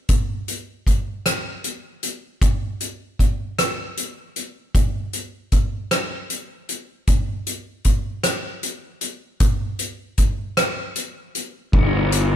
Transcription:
0.09 kick, closed hi-hat
0.48 closed hi-hat
0.87 kick, closed hi-hat
1.26 cross-stick, closed hi-hat
1.64 closed hi-hat
2.03 closed hi-hat
2.42 kick, closed hi-hat
2.81 closed hi-hat
3.19 kick, closed hi-hat
3.59 cross-stick, closed hi-hat
3.97 closed hi-hat
4.36 closed hi-hat
4.75 kick, closed hi-hat
5.13 closed hi-hat
5.52 kick, closed hi-hat
5.91 cross-stick, closed hi-hat
6.30 closed hi-hat
6.69 closed hi-hat
7.08 kick, closed hi-hat
7.47 closed hi-hat
7.85 kick, closed hi-hat
8.24 cross-stick, closed hi-hat
8.63 closed hi-hat
9.01 closed hi-hat
9.40 kick, closed hi-hat
9.79 closed hi-hat
10.18 kick, closed hi-hat
10.57 cross-stick, closed hi-hat
10.96 closed hi-hat
11.35 closed hi-hat
11.73 picked electric bass G1, kick, crash
12.12 closed hi-hat

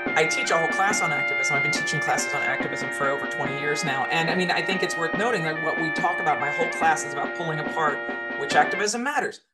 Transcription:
Already playing: bagpipes A#2
0.06 bagpipes F5, concert bass drum, snare
0.45 bagpipes G5, snare
0.49 bagpipes D5
0.70 snare
0.90 bagpipes F5, concert bass drum, snare
1.12 snare
1.54 snare
1.75 bagpipes D5, concert bass drum, snare
2.08 bagpipes D5 F5
2.18 bagpipes C5, snare
2.49 bagpipes D5
2.54 bagpipes C5
2.60 bagpipes A#4, concert bass drum, snare
2.81 snare
3.03 snare
3.24 snare
3.44 bagpipes G#4, concert bass drum, snare
3.66 snare
3.87 bagpipes A#4, snare
4.29 concert bass drum, snare
4.50 snare
4.71 bagpipes D#5, snare
4.92 snare
5.13 concert bass drum, snare
5.44 bagpipes F5
5.49 bagpipes D#5
5.55 bagpipes D5, snare
5.77 snare
5.98 concert bass drum, snare
6.19 snare
6.29 bagpipes F5
6.33 bagpipes D5
6.40 bagpipes C5
6.61 snare
6.71 bagpipes C5 D5
6.82 bagpipes A#4, concert bass drum, snare
7.24 snare
7.66 concert bass drum, snare
7.87 snare
8.09 snare
8.30 snare
8.51 bagpipes D5, concert bass drum, snare
8.60 bagpipes D#5
8.65 bagpipes D5
8.72 bagpipes C5, snare
8.79 bagpipes D5

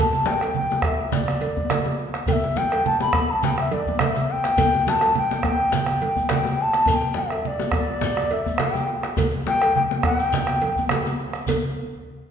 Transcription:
0.00 bansuri A5
0.13 djembe tone, shekere
0.25 bansuri G5, bombo rim, djembe slap, high conga, shekere
0.41 bombo rim, cowbell
0.54 bansuri G5, bombo rim, low conga, shekere
0.70 djembe slap, high conga, djembe tone, shekere
0.82 bansuri E5, bombo rim, bombo low, cowbell, djembe slap, djembe bass
1.12 bansuri D5, djembe slap, low conga, shekere
1.28 bombo rim, djembe tone, shekere
1.41 cowbell, high conga
1.57 bombo low, high conga, djembe bass
1.70 bombo rim, cowbell, djembe slap, high conga, low conga
1.86 djembe slap, djembe tone, high conga
2.00 high conga
2.14 bombo rim, djembe slap, high conga
2.26 bansuri G5, bombo low, cowbell, djembe bass, low conga, shekere
2.32 bansuri E5
2.44 djembe tone
2.56 bansuri G5, djembe slap, high conga
2.72 bombo rim, cowbell
2.85 bansuri A5, bombo rim, low conga
3.00 bansuri B5, djembe slap, djembe tone, high conga, shekere
3.13 bombo rim, bombo low, cowbell, djembe bass, shekere
3.31 bansuri A5, high conga
3.43 bansuri G5, djembe slap, high conga, low conga, shekere
3.58 bansuri E5, bombo rim, djembe tone
3.71 bansuri D5, cowbell, high conga
3.86 bombo low, djembe bass, shekere
3.99 bansuri E5, bombo rim, cowbell, djembe slap, low conga
4.16 djembe slap, djembe tone, shekere
4.30 bansuri G5, djembe slap
4.44 bombo rim, djembe slap
4.57 bombo low, cowbell, low conga, djembe bass, shekere
4.75 djembe tone
4.87 bansuri A5, djembe slap, high conga
5.01 bombo rim, cowbell
5.15 bansuri G5, bombo rim, low conga
5.31 djembe slap, djembe tone, high conga, shekere
5.43 bombo rim, bombo low, cowbell, djembe bass
5.47 bansuri G5
5.61 high conga
5.72 bansuri G5, djembe slap, high conga, low conga, shekere
5.86 bombo rim, djembe tone
6.02 cowbell, high conga
6.16 bombo low, djembe bass, shekere
6.29 bansuri G5, bombo rim, cowbell, djembe slap, low conga
6.45 djembe slap, djembe tone, shekere
6.58 djembe slap
6.62 bansuri A5
6.73 bombo rim, djembe slap
6.86 bombo low, cowbell, djembe bass, low conga, shekere
6.90 bansuri A5
6.95 bansuri G5
7.02 djembe tone
7.14 djembe slap, high conga
7.20 bansuri E5
7.30 bombo rim, cowbell
7.43 bansuri D5, bombo rim, low conga
7.60 djembe slap, djembe tone, high conga, shekere
7.72 bombo rim, bombo low, cowbell, djembe bass, shekere
7.76 bansuri D5
7.89 high conga
8.01 djembe slap, high conga, low conga, shekere
8.17 bombo rim, djembe tone
8.31 bansuri E5, cowbell, high conga
8.46 bombo low, djembe bass, shekere
8.58 bansuri G5, bombo rim, cowbell, djembe slap, low conga
8.75 djembe slap, djembe tone, shekere
8.89 djembe slap
9.03 bombo rim, djembe slap
9.17 bombo low, cowbell, djembe slap, djembe bass, low conga, shekere
9.34 high conga
9.46 bansuri G5, djembe slap, high conga
9.62 bombo rim, cowbell, djembe slap
9.76 bansuri G5, low conga
9.91 djembe slap, djembe tone
10.03 bansuri F#5, bombo rim, bombo low, cowbell, djembe bass
10.19 bansuri G5, bombo rim, djembe slap, shekere
10.32 bombo rim, djembe slap, high conga, low conga, shekere
10.47 bombo rim, djembe tone
10.60 bombo rim, cowbell, djembe slap, high conga
10.76 bombo rim, bombo low, djembe bass, shekere
10.89 bombo rim, cowbell, djembe slap, high conga, low conga
11.06 djembe slap, djembe tone, shekere
11.18 bombo rim
11.33 bombo rim, shekere
11.46 bombo low, cowbell, low conga, djembe bass, shekere

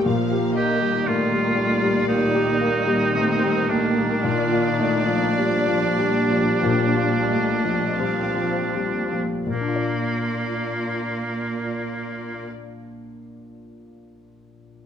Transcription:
0.05 grand piano A#2, cello section A#2, viola section F3 A#3, violin section F5
0.31 grand piano G4
0.53 viola section D#3, grand piano A#3, oboe G4, violin section D#5
0.81 grand piano G3
1.05 grand piano A3, viola section A#3, oboe F4, violin section D5
1.32 grand piano G3
1.57 viola section G3, grand piano A3
1.82 grand piano G3
2.07 viola section D#3 G3, grand piano A#3, oboe D#4
2.35 grand piano G4
2.61 grand piano A#3
2.87 grand piano G3
3.13 grand piano A3, viola section C4, violin section C5
3.43 grand piano G3
3.67 grand piano A3, viola section A#3, oboe D4, violin section A#4
3.98 grand piano G3
4.23 cello section A#2, grand piano A#2, viola section F4, violin section D5
4.51 grand piano F4
4.79 grand piano A3, viola section D#4
5.08 grand piano F3
5.37 viola section F3 D4, grand piano G3
5.67 grand piano F3
5.97 viola section G3, grand piano G3
6.30 grand piano F3
6.61 grand piano A#2, violin section C5
6.96 grand piano F4
7.29 grand piano A3, violin section D#5
7.64 grand piano F3
7.97 viola section F3 C4, grand piano G3, violin section F5
8.35 grand piano F3
8.75 grand piano G3
9.12 grand piano F3
9.46 cello section A#2, grand piano A#2, viola section A#3 F4, oboe A#3, violin section D5
9.54 grand piano A#3
9.61 grand piano D4
9.68 grand piano F4
9.75 grand piano D5

